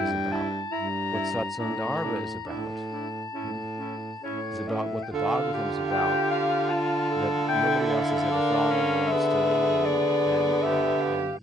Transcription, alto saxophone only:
0, 0, Header, 1, 2, 480
1, 0, Start_track
1, 0, Key_signature, -1, "minor"
1, 0, Tempo, 781250
1, 448, Tempo, 859599
1, 928, Time_signature, 4, 2, 24, 8
1, 928, Tempo, 881057
1, 2848, Tempo, 800000
1, 5248, Tempo, 763359
1, 6680, End_track
2, 0, Start_track
2, 0, Title_t, "Alto saxophone"
2, 0, Program_c, 0, 65
2, 199, Note_on_c, 0, 64, 63
2, 298, Note_off_c, 0, 64, 0
2, 437, Note_on_c, 0, 64, 63
2, 528, Note_off_c, 0, 64, 0
2, 670, Note_on_c, 0, 64, 55
2, 759, Note_off_c, 0, 64, 0
2, 929, Note_on_c, 0, 64, 55
2, 1016, Note_off_c, 0, 64, 0
2, 1172, Note_on_c, 0, 64, 53
2, 1259, Note_off_c, 0, 64, 0
2, 1416, Note_on_c, 0, 64, 53
2, 1503, Note_off_c, 0, 64, 0
2, 1653, Note_on_c, 0, 64, 48
2, 1740, Note_off_c, 0, 64, 0
2, 1886, Note_on_c, 0, 64, 52
2, 1973, Note_off_c, 0, 64, 0
2, 2135, Note_on_c, 0, 64, 49
2, 2222, Note_off_c, 0, 64, 0
2, 2374, Note_on_c, 0, 64, 50
2, 2461, Note_off_c, 0, 64, 0
2, 2623, Note_on_c, 0, 64, 48
2, 2710, Note_off_c, 0, 64, 0
2, 2861, Note_on_c, 0, 69, 89
2, 3084, Note_off_c, 0, 69, 0
2, 3100, Note_on_c, 0, 67, 88
2, 3805, Note_on_c, 0, 65, 90
2, 3814, Note_off_c, 0, 67, 0
2, 4041, Note_off_c, 0, 65, 0
2, 4045, Note_on_c, 0, 69, 88
2, 4785, Note_on_c, 0, 70, 93
2, 4794, Note_off_c, 0, 69, 0
2, 5247, Note_off_c, 0, 70, 0
2, 5251, Note_on_c, 0, 68, 94
2, 6218, Note_on_c, 0, 67, 91
2, 6228, Note_off_c, 0, 68, 0
2, 6680, Note_off_c, 0, 67, 0
2, 6680, End_track
0, 0, End_of_file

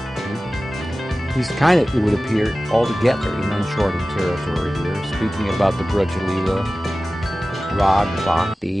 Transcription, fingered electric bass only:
0, 0, Header, 1, 2, 480
1, 0, Start_track
1, 0, Key_signature, 1, "minor"
1, 0, Tempo, 381679
1, 1411, Time_signature, 7, 3, 24, 8
1, 10737, End_track
2, 0, Start_track
2, 0, Title_t, "Fingered electric bass"
2, 0, Program_c, 0, 33
2, 0, Note_on_c, 0, 36, 100
2, 167, Note_off_c, 0, 36, 0
2, 218, Note_on_c, 0, 43, 91
2, 547, Note_off_c, 0, 43, 0
2, 564, Note_on_c, 0, 36, 83
2, 1029, Note_off_c, 0, 36, 0
2, 1029, Note_on_c, 0, 40, 99
2, 1140, Note_off_c, 0, 40, 0
2, 1147, Note_on_c, 0, 48, 83
2, 1380, Note_off_c, 0, 48, 0
2, 1395, Note_on_c, 0, 40, 101
2, 1624, Note_off_c, 0, 40, 0
2, 1751, Note_on_c, 0, 36, 73
2, 2204, Note_off_c, 0, 36, 0
2, 2227, Note_on_c, 0, 36, 76
2, 2350, Note_off_c, 0, 36, 0
2, 2472, Note_on_c, 0, 48, 98
2, 2926, Note_off_c, 0, 48, 0
2, 2960, Note_on_c, 0, 36, 78
2, 3077, Note_off_c, 0, 36, 0
2, 3094, Note_on_c, 0, 38, 98
2, 3538, Note_off_c, 0, 38, 0
2, 3570, Note_on_c, 0, 33, 98
2, 3905, Note_off_c, 0, 33, 0
2, 3936, Note_on_c, 0, 38, 79
2, 4421, Note_off_c, 0, 38, 0
2, 4421, Note_on_c, 0, 43, 93
2, 4529, Note_off_c, 0, 43, 0
2, 4559, Note_on_c, 0, 50, 85
2, 4770, Note_off_c, 0, 50, 0
2, 4783, Note_on_c, 0, 42, 106
2, 5001, Note_off_c, 0, 42, 0
2, 5140, Note_on_c, 0, 38, 82
2, 5581, Note_off_c, 0, 38, 0
2, 5629, Note_on_c, 0, 38, 81
2, 5734, Note_off_c, 0, 38, 0
2, 5853, Note_on_c, 0, 50, 102
2, 6298, Note_off_c, 0, 50, 0
2, 6335, Note_on_c, 0, 38, 90
2, 6446, Note_off_c, 0, 38, 0
2, 6458, Note_on_c, 0, 40, 99
2, 6900, Note_off_c, 0, 40, 0
2, 6919, Note_on_c, 0, 35, 90
2, 7259, Note_off_c, 0, 35, 0
2, 7276, Note_on_c, 0, 40, 82
2, 7767, Note_off_c, 0, 40, 0
2, 7767, Note_on_c, 0, 43, 96
2, 7882, Note_off_c, 0, 43, 0
2, 7890, Note_on_c, 0, 52, 86
2, 8114, Note_off_c, 0, 52, 0
2, 8122, Note_on_c, 0, 45, 103
2, 8349, Note_off_c, 0, 45, 0
2, 8479, Note_on_c, 0, 40, 79
2, 8928, Note_off_c, 0, 40, 0
2, 8964, Note_on_c, 0, 40, 81
2, 9078, Note_off_c, 0, 40, 0
2, 9213, Note_on_c, 0, 52, 99
2, 9654, Note_off_c, 0, 52, 0
2, 9685, Note_on_c, 0, 40, 90
2, 9798, Note_off_c, 0, 40, 0
2, 9804, Note_on_c, 0, 40, 103
2, 10028, Note_off_c, 0, 40, 0
2, 10046, Note_on_c, 0, 52, 89
2, 10269, Note_off_c, 0, 52, 0
2, 10516, Note_on_c, 0, 45, 78
2, 10737, Note_off_c, 0, 45, 0
2, 10737, End_track
0, 0, End_of_file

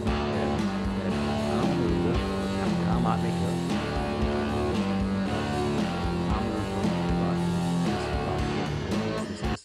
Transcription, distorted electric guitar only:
0, 0, Header, 1, 3, 480
1, 0, Start_track
1, 0, Key_signature, -1, "minor"
1, 0, Tempo, 520833
1, 72, Time_signature, 4, 2, 24, 8
1, 8806, End_track
2, 0, Start_track
2, 0, Title_t, "Distorted electric guitar"
2, 0, Program_c, 0, 30
2, 54, Note_on_c, 0, 38, 91
2, 66, Note_on_c, 0, 50, 113
2, 519, Note_off_c, 0, 38, 0
2, 522, Note_on_c, 0, 43, 95
2, 528, Note_off_c, 0, 50, 0
2, 532, Note_on_c, 0, 55, 92
2, 1005, Note_off_c, 0, 43, 0
2, 1009, Note_on_c, 0, 38, 91
2, 1012, Note_off_c, 0, 55, 0
2, 1019, Note_on_c, 0, 50, 92
2, 1489, Note_off_c, 0, 38, 0
2, 1493, Note_on_c, 0, 41, 90
2, 1495, Note_off_c, 0, 50, 0
2, 1508, Note_on_c, 0, 53, 102
2, 1964, Note_off_c, 0, 41, 0
2, 1967, Note_on_c, 0, 43, 102
2, 1970, Note_off_c, 0, 53, 0
2, 1974, Note_on_c, 0, 55, 107
2, 2447, Note_off_c, 0, 43, 0
2, 2447, Note_on_c, 0, 41, 91
2, 2462, Note_off_c, 0, 55, 0
2, 2462, Note_on_c, 0, 53, 112
2, 3399, Note_off_c, 0, 41, 0
2, 3402, Note_on_c, 0, 38, 98
2, 3413, Note_off_c, 0, 53, 0
2, 3418, Note_on_c, 0, 50, 109
2, 3859, Note_off_c, 0, 38, 0
2, 3868, Note_off_c, 0, 50, 0
2, 3870, Note_on_c, 0, 38, 94
2, 3879, Note_on_c, 0, 50, 102
2, 4348, Note_off_c, 0, 38, 0
2, 4351, Note_on_c, 0, 43, 93
2, 4358, Note_off_c, 0, 50, 0
2, 4362, Note_on_c, 0, 55, 112
2, 4837, Note_off_c, 0, 43, 0
2, 4843, Note_off_c, 0, 55, 0
2, 4848, Note_on_c, 0, 38, 90
2, 4855, Note_on_c, 0, 50, 90
2, 5326, Note_off_c, 0, 38, 0
2, 5329, Note_off_c, 0, 50, 0
2, 5330, Note_on_c, 0, 41, 92
2, 5335, Note_on_c, 0, 53, 102
2, 5807, Note_off_c, 0, 41, 0
2, 5810, Note_off_c, 0, 53, 0
2, 5818, Note_on_c, 0, 43, 96
2, 5822, Note_on_c, 0, 55, 102
2, 6287, Note_off_c, 0, 43, 0
2, 6291, Note_on_c, 0, 41, 91
2, 6294, Note_off_c, 0, 55, 0
2, 6302, Note_on_c, 0, 53, 104
2, 7240, Note_off_c, 0, 41, 0
2, 7244, Note_on_c, 0, 38, 84
2, 7252, Note_off_c, 0, 53, 0
2, 7256, Note_on_c, 0, 50, 95
2, 7728, Note_off_c, 0, 38, 0
2, 7733, Note_off_c, 0, 50, 0
2, 7737, Note_on_c, 0, 38, 92
2, 7744, Note_on_c, 0, 50, 94
2, 7959, Note_off_c, 0, 38, 0
2, 7970, Note_on_c, 0, 38, 71
2, 7978, Note_off_c, 0, 50, 0
2, 8171, Note_off_c, 0, 38, 0
2, 8214, Note_on_c, 0, 45, 90
2, 8230, Note_on_c, 0, 57, 108
2, 8454, Note_off_c, 0, 45, 0
2, 8462, Note_off_c, 0, 57, 0
2, 8684, Note_on_c, 0, 38, 86
2, 8696, Note_on_c, 0, 50, 102
2, 8806, Note_off_c, 0, 38, 0
2, 8806, Note_off_c, 0, 50, 0
2, 8806, End_track
3, 0, Start_track
3, 0, Title_t, "Muted distorted electric guitar strokes"
3, 8458, Note_on_c, 9, 29, 57
3, 8551, Note_off_c, 9, 29, 0
3, 8806, End_track
0, 0, End_of_file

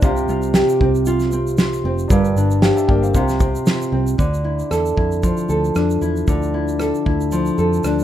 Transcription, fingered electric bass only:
0, 0, Header, 1, 2, 480
1, 0, Start_track
1, 0, Key_signature, -1, "minor"
1, 0, Tempo, 520833
1, 24, Time_signature, 4, 2, 24, 8
1, 7408, End_track
2, 0, Start_track
2, 0, Title_t, "Fingered electric bass"
2, 0, Program_c, 0, 33
2, 24, Note_on_c, 0, 36, 102
2, 221, Note_off_c, 0, 36, 0
2, 264, Note_on_c, 0, 36, 101
2, 568, Note_off_c, 0, 36, 0
2, 746, Note_on_c, 0, 36, 97
2, 1665, Note_off_c, 0, 36, 0
2, 1696, Note_on_c, 0, 29, 92
2, 1894, Note_off_c, 0, 29, 0
2, 1938, Note_on_c, 0, 31, 98
2, 2135, Note_off_c, 0, 31, 0
2, 2176, Note_on_c, 0, 31, 104
2, 2482, Note_off_c, 0, 31, 0
2, 2663, Note_on_c, 0, 31, 98
2, 2858, Note_off_c, 0, 31, 0
2, 2900, Note_on_c, 0, 36, 91
2, 3293, Note_off_c, 0, 36, 0
2, 3613, Note_on_c, 0, 36, 93
2, 3812, Note_off_c, 0, 36, 0
2, 3860, Note_on_c, 0, 38, 87
2, 4253, Note_off_c, 0, 38, 0
2, 4339, Note_on_c, 0, 40, 71
2, 4536, Note_off_c, 0, 40, 0
2, 4585, Note_on_c, 0, 41, 66
2, 4888, Note_off_c, 0, 41, 0
2, 5058, Note_on_c, 0, 38, 86
2, 5256, Note_off_c, 0, 38, 0
2, 5304, Note_on_c, 0, 41, 79
2, 5499, Note_off_c, 0, 41, 0
2, 5543, Note_on_c, 0, 40, 78
2, 5739, Note_off_c, 0, 40, 0
2, 5786, Note_on_c, 0, 38, 101
2, 6367, Note_off_c, 0, 38, 0
2, 6509, Note_on_c, 0, 38, 88
2, 6901, Note_off_c, 0, 38, 0
2, 6985, Note_on_c, 0, 41, 83
2, 7182, Note_off_c, 0, 41, 0
2, 7224, Note_on_c, 0, 38, 77
2, 7408, Note_off_c, 0, 38, 0
2, 7408, End_track
0, 0, End_of_file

